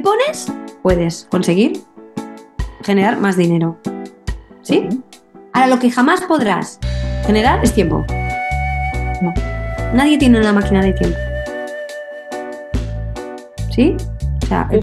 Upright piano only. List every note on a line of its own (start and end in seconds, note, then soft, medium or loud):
0.48 0.64 C#4 medium
0.48 0.65 E4 medium
0.48 0.65 A4 medium
1.33 1.49 C#4 medium
1.33 1.49 E4 medium
1.33 1.50 A4 medium
1.96 2.04 E4 soft
1.96 2.05 A4 soft
2.17 2.33 C#4 medium
2.17 2.34 E4 medium
2.17 2.34 A4 medium
3.01 3.18 C#4 medium
3.01 3.18 E4 medium
3.01 3.18 A4 loud
3.86 4.02 B3 medium
3.86 4.03 E4 medium
3.86 4.03 G4 medium
4.70 4.87 B3 medium
4.70 4.87 E4 medium
4.70 4.88 G4 medium
5.34 5.43 E4 soft
5.34 5.43 G4 soft
5.55 5.71 B3 medium
5.55 5.72 E4 medium
5.55 5.72 G4 loud
6.39 6.56 B3 medium
6.39 6.56 E4 medium
6.39 6.57 G4 medium
7.24 7.40 B3 medium
7.24 7.41 D4 medium
7.24 7.41 F#4 medium
7.88 7.96 D4 soft
7.88 7.96 F#4 soft
8.08 8.25 B3 medium
8.08 8.25 D4 medium
8.08 8.25 F#4 loud
8.92 9.09 B3 medium
8.92 9.10 D4 medium
8.92 9.10 F#4 loud
9.14 9.23 D4 soft
9.14 9.23 F#4 soft
9.77 9.94 B3 medium
9.77 9.94 D4 medium
9.77 9.95 F#4 medium
10.61 10.78 B3 medium
10.61 10.79 D4 medium
10.61 10.79 F#4 loud
11.26 11.34 D4 soft
11.26 11.34 F#4 soft
11.46 11.63 B3 medium
11.46 11.63 D4 medium
11.46 11.64 F#4 loud
12.31 12.48 B3 medium
12.31 12.48 D4 medium
12.31 12.48 F#4 loud
12.53 12.61 D4 soft
12.53 12.61 F#4 soft
13.15 13.32 B3 medium
13.15 13.33 D4 medium
13.15 13.33 F#4 loud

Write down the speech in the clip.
pones, puedes conseguir generar más dinero, sí. Ahora, lo que jamás podrás generar es tiempo. No. Nadie tiene una máquina de tiempo, ¿sí? O sea, el